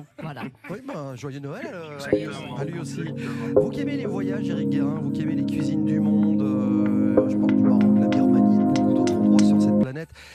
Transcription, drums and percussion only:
0.55 closed hi-hat soft
1.18 closed hi-hat soft
1.81 closed hi-hat soft
2.44 closed hi-hat soft
2.76 closed hi-hat soft
3.07 closed hi-hat soft
3.70 closed hi-hat soft
4.33 closed hi-hat soft
4.96 closed hi-hat soft
5.28 closed hi-hat soft
5.60 closed hi-hat soft
6.23 closed hi-hat soft
6.86 closed hi-hat soft
7.49 closed hi-hat soft
7.81 closed hi-hat soft
8.12 closed hi-hat soft
8.76 closed hi-hat soft
9.07 closed hi-hat soft
9.39 closed hi-hat soft

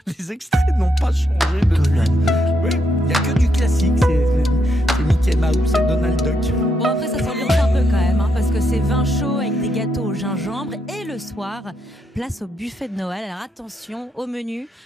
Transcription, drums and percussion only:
0.54 kick loud
0.54 closed hi-hat medium
0.97 closed hi-hat medium
1.41 clap loud
1.41 closed hi-hat medium
1.62 kick loud
1.85 closed hi-hat medium
2.06 closed hi-hat medium
2.28 closed hi-hat medium
2.71 closed hi-hat medium
3.15 clap loud
3.15 closed hi-hat medium
3.36 kick loud
3.58 closed hi-hat medium
3.80 closed hi-hat medium
4.02 kick loud
4.02 closed hi-hat medium
4.45 closed hi-hat medium
4.88 clap loud
4.88 closed hi-hat medium
5.10 kick loud
5.32 closed hi-hat medium
5.54 closed hi-hat medium
5.75 closed hi-hat medium
6.19 closed hi-hat medium
7.50 snare loud

